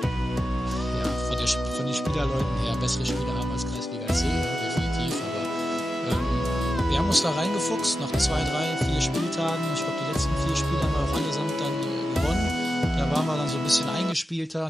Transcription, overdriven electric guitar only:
X:1
M:6/8
L:1/8
Q:3/8=59
K:E
V:1 name="Overdriven electric guitar"
[B,,F,B,DFB]6 | [B,=D=GB]6 | [E,,B,,E,G,B,E] [E,G,B,E] [E,G,B,E] [E,G,B,E] [E,G,B,E] [E,G,B,E] | [E,,B,,E,G,B,E] [E,G,B,E] [E,G,B,E] [E,G,B,E] [E,G,B,E] [E,G,B,E] |
[=C,E,=G,=CE] [G,CE] [E,G,CE] [G,CE] [E,G,CE] [G,CE] | [C,E,G,CE] [G,CE] [E,G,CE] [G,CE] [E,G,CE] [G,CE] | [E,,B,,E,G,B,E] [E,G,B,E] [E,G,B,E] [E,G,B,E] [E,G,B,E] [E,G,B,E] |]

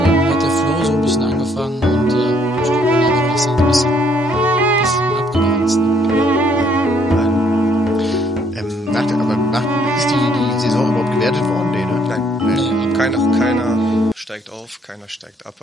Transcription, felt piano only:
X:1
M:7/8
L:1/8
Q:1/4=119
K:Bdor
V:1 name="Felt piano"
E E2 A F2 G | D D2 A F2 G | D D2 A F2 G | E E2 A F2 G |
E E2 A F2 G | D2 F D2 D B, | D2 F D2 D B, | C2 E C2 C A, |]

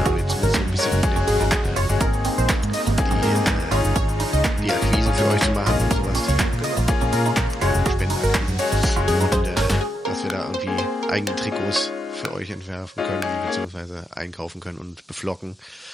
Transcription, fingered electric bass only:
X:1
M:4/4
L:1/16
Q:1/4=123
K:Db
V:1 name="Fingered electric bass" clef=bass
z3 A,,, z G,, z G,,, z G,,, A,,, A,,, z G,,, G,,, =G,,, | A,,,3 B,,, z A,, z A,,, z A,,, A,,2 A,, z A,,, =G,,, | A,,,3 D,, z A,, z A,,, z A,,, A,,2 A,, z B,,, =A,,, | B,,,3 D,, z B,, z B,,, z B,,, B,,2 B,, z G,,, F,,, |
z3 A,,, z G,, z A,,, z G,,, G,,2 G,, z A,,, =G,,, | z16 | z16 |]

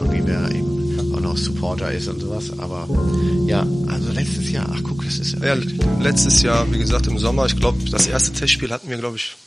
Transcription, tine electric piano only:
X:1
M:4/4
L:1/8
Q:"Swing 16ths" 1/4=83
K:Ebm
V:1 name="Tine electric piano" clef=bass
[D,G,A,B,F]8 | [D,F,G,A,B,F]8 | [=D,^F,=A,^C=E]8 |]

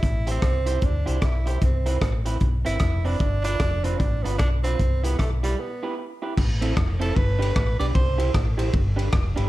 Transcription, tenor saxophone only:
X:1
M:4/4
L:1/8
Q:"Swing" 1/4=152
K:C
V:1 name="Tenor saxophone"
E C3 D2 E2 | C3 z2 E2 D- | D D2 C D B, D C- | C B, A, G, B,2 z2 |
z3 A B3 d | c2 z6 |]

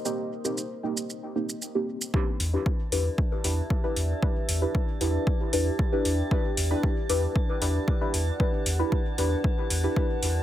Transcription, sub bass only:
X:1
M:4/4
L:1/8
Q:1/4=115
K:Em
V:1 name="Sub bass" clef=bass
z8 | z E,, z E,, z E,, z E,, | z E,, z E,, z E,, z E,, | z E,, z E,, z E,, z E,, |
z E,, z E,, z E,, z E,, |]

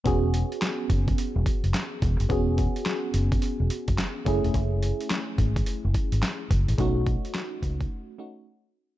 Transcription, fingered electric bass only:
X:1
M:4/4
L:1/16
Q:"Swing 16ths" 1/4=107
K:E
V:1 name="Fingered electric bass" clef=bass
E,,,3 z3 F,,,2 z E,,, z F,,, z2 E,,, F,,, | E,,,3 z3 F,,,2 z E,,, z F,,, z2 F,,, E,,, | F,,,3 z3 G,,,2 z F,,, z G,,, z2 F,,, A,,, | B,,,3 z3 C,,2 z8 |]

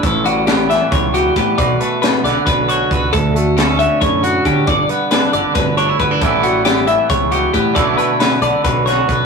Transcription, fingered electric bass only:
X:1
M:7/8
L:1/16
Q:1/4=136
K:Glyd
V:1 name="Fingered electric bass" clef=bass
A,,,8 C,,4 A,,2 | B,,,2 z4 B,,, z B,,,4 C,,2 | D,,8 F,,4 D,2 | G,,,2 z4 G,,, z G,,,4 G,,,2 |
A,,,8 C,,4 A,,2 | B,,,2 z4 B,,, z B,,,4 B,,,2 |]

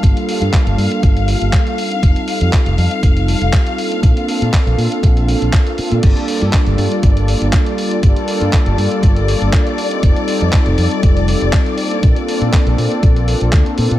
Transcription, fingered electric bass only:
X:1
M:4/4
L:1/16
Q:"Swing 16ths" 1/4=120
K:Gm
V:1 name="Fingered electric bass" clef=bass
G,,, z2 G,, z G,,, G,, z G,,,2 z G,,, z4 | F,,, z2 F,, z F,,, F,, z F,,,2 z F,,, z4 | B,,, z2 B,, z B,,, B,, z B,,,2 z B,,, z3 B,, | G,,, z2 G,, z G,,, G,, z G,,,2 z G,,, z4 |
G,,, z2 G,, z G,,, G,, z G,,,2 z G,,, z4 | F,,, z2 F,, z F,,, F,, z F,,,2 z F,,, z4 | B,,, z2 B,, z B,,, B,, z B,,,2 z B,,, D,, z B,, B,, |]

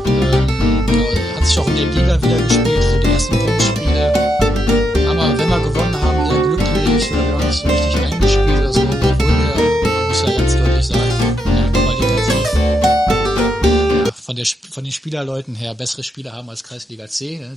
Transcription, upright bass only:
X:1
M:4/4
L:1/8
Q:"Swing" 1/4=221
K:Gm
V:1 name="Upright bass" clef=bass
C,,4 G,,,4 | F,,2 E,,2 D,,2 C,,2 | B,,,4 F,,,4 | A,,,4 D,,4 |
G,,,4 D,,4 | A,,,4 D,,4 | G,,,4 D,,4 | D,,4 G,,,4 |
C,,2 C,,2 D,,2 E,,2 | F,,4 C,,4 | B,,,4 F,,,4 | A,,,4 D,,4 |
G,,,4 D,,4 |]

